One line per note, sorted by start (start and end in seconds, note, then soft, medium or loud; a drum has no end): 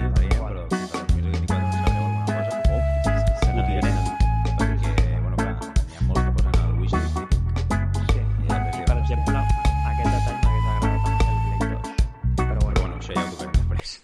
0.00 0.32 B1 medium
0.16 kick loud
0.16 closed hi-hat soft
0.31 0.67 A1 medium
0.31 kick loud
0.31 cross-stick medium
0.31 closed hi-hat medium
0.70 0.82 F#3 medium
0.70 0.83 B3 medium
0.70 0.83 D#4 medium
0.70 0.83 F#4 medium
0.70 open hi-hat medium
0.94 1.01 F#3 soft
0.94 1.01 B3 medium
0.94 1.01 D#4 medium
0.94 1.00 F#4 medium
0.94 cross-stick medium
0.94 closed hi-hat medium
1.09 1.45 E2 loud
1.09 kick loud
1.09 closed hi-hat medium
1.34 cross-stick medium
1.48 1.84 F#2 medium
1.48 1.60 G#3 medium
1.48 1.60 B3 medium
1.48 1.61 E4 medium
1.48 1.61 G#4 medium
1.48 2.29 G#5 loud
1.48 closed hi-hat medium
1.72 1.79 G#3 medium
1.72 1.79 B3 medium
1.72 1.79 E4 medium
1.72 1.79 G#4 medium
1.72 closed hi-hat soft
1.87 2.46 G#2 medium
1.87 kick loud
1.87 cross-stick loud
1.87 closed hi-hat medium
2.27 2.38 G#3 medium
2.27 2.38 B3 medium
2.27 2.39 E4 medium
2.27 2.39 G#4 medium
2.27 3.46 E5 medium
2.27 closed hi-hat medium
2.51 2.57 G#3 medium
2.51 2.57 B3 medium
2.51 2.57 E4 medium
2.51 2.56 G#4 medium
2.51 closed hi-hat soft
2.65 3.00 C#2 medium
2.65 kick loud
2.65 closed hi-hat medium
3.04 3.26 G#1 medium
3.04 3.16 G#3 medium
3.04 3.16 C#4 medium
3.04 3.17 E4 medium
3.04 3.17 G#4 medium
3.04 closed hi-hat medium
3.27 kick medium
3.27 closed hi-hat medium
3.42 3.78 B1 medium
3.42 3.84 F#5 medium
3.42 kick loud
3.42 cross-stick loud
3.42 closed hi-hat medium
3.82 4.04 G#1 medium
3.82 3.93 G#3 medium
3.82 3.93 C#4 medium
3.82 3.94 E4 medium
3.82 3.94 G#4 medium
3.82 4.60 G#5 medium
3.82 open hi-hat medium
4.05 4.12 G#3 soft
4.05 4.12 C#4 medium
4.05 4.12 E4 medium
4.05 4.12 G#4 medium
4.05 closed hi-hat medium
4.20 4.56 A1 loud
4.20 kick loud
4.20 closed hi-hat medium
4.45 cross-stick medium
4.59 4.95 G#1 medium
4.59 4.71 A3 medium
4.59 4.71 C#4 medium
4.59 4.72 E4 medium
4.59 4.72 A4 loud
4.59 closed hi-hat medium
4.83 4.90 A3 soft
4.83 4.90 C#4 medium
4.83 4.90 E4 medium
4.83 4.89 A4 medium
4.83 closed hi-hat soft
4.98 5.57 A1 medium
4.98 kick loud
4.98 cross-stick loud
4.98 closed hi-hat medium
5.38 5.49 A3 medium
5.38 5.49 C#4 medium
5.38 5.49 E4 medium
5.38 5.50 A4 medium
5.38 closed hi-hat medium
5.61 5.67 A3 soft
5.61 5.67 C#4 medium
5.61 5.67 E4 medium
5.61 5.67 A4 medium
5.61 closed hi-hat soft
5.76 kick loud
5.76 closed hi-hat medium
6.01 6.14 B1 medium
6.15 6.51 B1 medium
6.15 6.27 F#3 medium
6.15 6.27 B3 medium
6.15 6.27 D#4 medium
6.15 6.27 F#4 medium
6.15 closed hi-hat medium
6.38 kick medium
6.38 closed hi-hat soft
6.54 6.89 A1 loud
6.54 kick loud
6.54 cross-stick medium
6.54 closed hi-hat medium
6.92 7.15 D#2 medium
6.92 7.04 F#3 medium
6.92 7.04 B3 medium
6.92 7.05 D#4 medium
6.92 7.05 F#4 medium
6.92 open hi-hat medium
7.16 7.23 F#3 soft
7.16 7.22 B3 medium
7.16 7.22 D#4 medium
7.16 7.22 F#4 medium
7.16 closed hi-hat medium
7.32 7.67 E1 loud
7.32 kick loud
7.32 closed hi-hat medium
7.56 cross-stick medium
7.70 8.07 F#1 medium
7.70 7.82 G#3 medium
7.70 7.82 B3 medium
7.70 7.82 E4 medium
7.70 7.82 G#4 medium
7.70 closed hi-hat medium
7.94 8.01 G#3 soft
7.94 8.01 B3 medium
7.94 8.01 E4 medium
7.94 8.01 G#4 medium
7.94 closed hi-hat medium
8.09 8.69 G#1 medium
8.09 kick loud
8.09 cross-stick loud
8.09 closed hi-hat medium
8.49 8.60 G#3 medium
8.49 8.61 B3 medium
8.49 8.61 E4 medium
8.49 8.61 G#4 medium
8.49 8.86 F#5 medium
8.49 closed hi-hat medium
8.73 8.79 G#3 soft
8.73 8.79 B3 medium
8.73 8.79 E4 medium
8.73 8.79 G#4 medium
8.73 closed hi-hat soft
8.87 9.23 C#2 loud
8.87 10.47 G#5 loud
8.87 kick loud
8.87 closed hi-hat medium
9.27 9.48 G#1 medium
9.27 9.38 G#3 medium
9.27 9.38 C#4 medium
9.27 9.38 E4 medium
9.27 9.39 G#4 medium
9.27 closed hi-hat medium
9.49 kick loud
9.49 closed hi-hat medium
9.65 10.01 C#2 medium
9.65 kick loud
9.65 cross-stick medium
9.65 closed hi-hat loud
10.04 10.26 G#1 medium
10.04 10.16 G#3 medium
10.04 10.16 C#4 medium
10.04 10.16 E4 medium
10.04 10.16 G#4 medium
10.04 open hi-hat medium
10.28 10.35 G#3 soft
10.28 10.34 C#4 medium
10.28 10.34 E4 medium
10.28 10.34 G#4 medium
10.28 closed hi-hat soft
10.43 10.79 A1 loud
10.43 10.87 B5 medium
10.43 kick loud
10.43 closed hi-hat medium
10.82 11.18 G#1 medium
10.82 10.94 A3 medium
10.82 10.94 C#4 medium
10.82 10.94 E4 medium
10.82 10.94 A4 medium
10.82 12.00 A5 medium
10.82 closed hi-hat medium
11.06 11.12 A3 medium
11.06 11.12 C#4 medium
11.06 11.12 E4 medium
11.06 11.12 A4 medium
11.06 closed hi-hat soft
11.20 11.80 A1 medium
11.20 kick loud
11.20 cross-stick loud
11.20 closed hi-hat medium
11.60 11.71 A3 medium
11.60 11.72 C#4 medium
11.60 11.72 E4 medium
11.60 11.72 A4 medium
11.60 closed hi-hat medium
11.84 11.90 A3 soft
11.84 11.90 C#4 medium
11.84 11.90 E4 medium
11.84 11.89 A4 medium
11.84 closed hi-hat soft
11.98 kick loud
11.98 closed hi-hat medium
12.24 12.37 B1 medium
12.38 12.77 B1 medium
12.38 12.49 F#3 medium
12.38 12.49 B3 medium
12.38 12.50 D#4 medium
12.38 12.50 F#4 loud
12.38 closed hi-hat medium
12.61 kick loud
12.61 closed hi-hat medium
12.76 13.12 A1 medium
12.76 kick loud
12.76 cross-stick loud
12.76 closed hi-hat medium
13.15 13.27 F#3 medium
13.15 13.27 B3 medium
13.15 13.27 D#4 medium
13.15 13.28 F#4 medium
13.15 open hi-hat medium
13.39 13.46 F#3 medium
13.39 13.45 B3 soft
13.39 13.45 D#4 medium
13.39 13.45 F#4 medium
13.39 closed hi-hat medium
13.54 13.80 E1 loud
13.54 kick loud
13.54 closed hi-hat medium